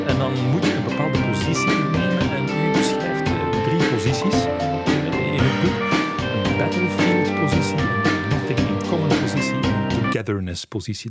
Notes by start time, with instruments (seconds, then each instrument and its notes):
Already playing: overdriven electric guitar G2 G3 D4 G4, pedal steel guitar D5
0.00 twelve-string acoustic guitar A#3
0.09 fingered electric bass G2, twelve-string acoustic guitar G3 A#3 D4, kick, closed hi-hat
0.14 twelve-string acoustic guitar G4
0.24 twelve-string acoustic guitar G3 A#3 D4 G4
0.35 twelve-string acoustic guitar G3 A#3 D4 G4, closed hi-hat
0.51 twelve-string acoustic guitar G3 A#3 D4 G4
0.62 twelve-string acoustic guitar G2 D3 G3 A#3 D4, snare, closed hi-hat
0.66 twelve-string acoustic guitar G4
0.88 fingered electric bass C2, overdriven electric guitar C3, twelve-string acoustic guitar G3 C4, pedal steel guitar C5, closed hi-hat
0.92 twelve-string acoustic guitar D4 G4
1.14 twelve-string acoustic guitar C3 D#3 G3 C4 D4 G4, pedal steel guitar A#4, kick, closed hi-hat
1.41 twelve-string acoustic guitar G3 C4, kick, closed hi-hat
1.46 twelve-string acoustic guitar D4 G4
1.56 twelve-string acoustic guitar G3 C4 D4 G4, pedal steel guitar D5
1.67 twelve-string acoustic guitar C3 D#3 G3, snare, closed hi-hat
1.71 twelve-string acoustic guitar C4 D4 G4
1.94 overdriven electric guitar D4, pedal steel guitar C5, kick, closed hi-hat
2.08 twelve-string acoustic guitar G3 C4 D4 G4, snare
2.20 fingered electric bass C2, twelve-string acoustic guitar G3 C4 D4, pedal steel guitar A#4, kick, closed hi-hat
2.24 twelve-string acoustic guitar G4
2.34 twelve-string acoustic guitar G3 C4 D4 G4
2.47 twelve-string acoustic guitar G3 C4 D4 G4, pedal steel guitar A4, closed hi-hat
2.60 twelve-string acoustic guitar G3 C4 D4 G4
2.73 twelve-string acoustic guitar C3 D#3 G3 C4 D4 G4, snare, closed hi-hat
3.00 overdriven electric guitar D#3, twelve-string acoustic guitar G3 C4 D4, pedal steel guitar G4, closed hi-hat
3.04 twelve-string acoustic guitar G4
3.15 twelve-string acoustic guitar G3 C4 D4 G4
3.25 fingered electric bass F2, twelve-string acoustic guitar F3 A3 C4, pedal steel guitar A4, kick, closed hi-hat
3.30 twelve-string acoustic guitar D4 A4
3.53 twelve-string acoustic guitar A3 C4 D4, kick, closed hi-hat
3.58 twelve-string acoustic guitar A4
3.67 twelve-string acoustic guitar C4 D4 A4
3.79 twelve-string acoustic guitar F3 A3 C4 D4 A4, snare, closed hi-hat
4.06 overdriven electric guitar D4, upright piano G5, kick, closed hi-hat
4.21 twelve-string acoustic guitar C4 D4 A4, upright piano C6
4.32 fingered electric bass F2, twelve-string acoustic guitar A3 C4 D4, upright piano F5, kick, closed hi-hat
4.36 twelve-string acoustic guitar A4
4.46 twelve-string acoustic guitar C4 D4 A4, upright piano D5
4.59 twelve-string acoustic guitar A3 C4 D4 A4, upright piano F5, closed hi-hat
4.72 twelve-string acoustic guitar C4 D4 A4, upright piano C5
4.85 fingered electric bass F2, twelve-string acoustic guitar F3 A3 C4 D4 A4, upright piano G4, snare, closed hi-hat
5.11 fingered electric bass G2, twelve-string acoustic guitar A3 C4 D4, upright piano F#4 G4, pedal steel guitar C5, kick, closed hi-hat
5.15 overdriven electric guitar F3, twelve-string acoustic guitar A4
5.38 twelve-string acoustic guitar G2 D3 G3 A#3 G4 A#4, fingered electric bass G2, pedal steel guitar A#4, kick, crash
5.65 twelve-string acoustic guitar G3 A#3 G4 A#4, kick, closed hi-hat
5.76 twelve-string acoustic guitar G3 A#3 G4 A#4
5.81 pedal steel guitar D5
5.89 twelve-string acoustic guitar G2 D3 G3 A#3 G4 A#4, snare, closed hi-hat
6.18 overdriven electric guitar D4, kick, closed hi-hat
6.22 pedal steel guitar C5
6.30 twelve-string acoustic guitar G3 A#3 G4 A#4
6.42 fingered electric bass G2, twelve-string acoustic guitar G3 A#3 G4 A#4, kick, closed hi-hat
6.49 pedal steel guitar A#4
6.58 twelve-string acoustic guitar G3 A#3 G4 A#4
6.69 twelve-string acoustic guitar G3 A#3 G4 A#4, closed hi-hat
6.74 pedal steel guitar A#4
6.83 twelve-string acoustic guitar G3 A#3 G4 A#4
6.95 twelve-string acoustic guitar G2 D3 G3 A#3 G4 A#4, overdriven electric guitar D4, snare, closed hi-hat
7.01 pedal steel guitar A4
7.23 twelve-string acoustic guitar G3 A#3 G4 A#4, closed hi-hat
7.27 pedal steel guitar G4
7.36 twelve-string acoustic guitar G3 A#3 G4 A#4
7.50 twelve-string acoustic guitar G2 D3 G3 A#3 G4 A#4, fingered electric bass G2, pedal steel guitar A#4, kick, closed hi-hat
7.75 twelve-string acoustic guitar G3 A#3 G4, kick, closed hi-hat
7.79 twelve-string acoustic guitar A#4, pedal steel guitar D5
7.90 twelve-string acoustic guitar G3 A#3 G4 A#4
8.02 twelve-string acoustic guitar G2 D3 G3 A#3 G4 A#4, snare, closed hi-hat
8.30 overdriven electric guitar D4, kick, closed hi-hat
8.43 twelve-string acoustic guitar G3 A#3 G4 A#4
8.55 fingered electric bass G2, twelve-string acoustic guitar G3 A#3 G4 A#4, kick, closed hi-hat
8.69 twelve-string acoustic guitar G3 A#3 G4 A#4
8.82 twelve-string acoustic guitar G3 A#3 G4 A#4, closed hi-hat
8.94 twelve-string acoustic guitar A#3 G4 A#4
8.98 twelve-string acoustic guitar G3
9.09 twelve-string acoustic guitar G2 D3 G3 A#3 G4 A#4, overdriven electric guitar D4, snare, closed hi-hat
9.35 fingered electric bass C2, overdriven electric guitar C3, twelve-string acoustic guitar G3 C4 D4 G4, pedal steel guitar C5, closed hi-hat
9.62 twelve-string acoustic guitar C3 D#3 G3 C4 D4 G4, pedal steel guitar A#4, kick, closed hi-hat
9.89 twelve-string acoustic guitar G3 C4 D4 G4, kick, closed hi-hat
10.04 twelve-string acoustic guitar G3 C4 D4 G4, pedal steel guitar D5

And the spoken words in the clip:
En dan moet je een bepaalde positie innemen. En u beschrijft uh, drie posities eigenlijk uh, in het boek. Een battlefield-positie, een nothing in common-positie en een togetherness-positie.